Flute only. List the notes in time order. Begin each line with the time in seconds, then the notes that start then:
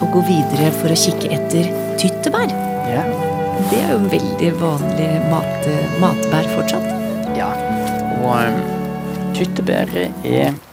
Already playing: G5
0.71 E5
0.95 E5 F#5
1.22 D5
1.29 E5
1.55 E5
2.37 F#5
3.18 G5
4.81 E5
5.61 C#5
6.43 E5
6.91 F#5
6.98 E5
7.08 D5
7.16 E5
7.25 F#5
10.31 G5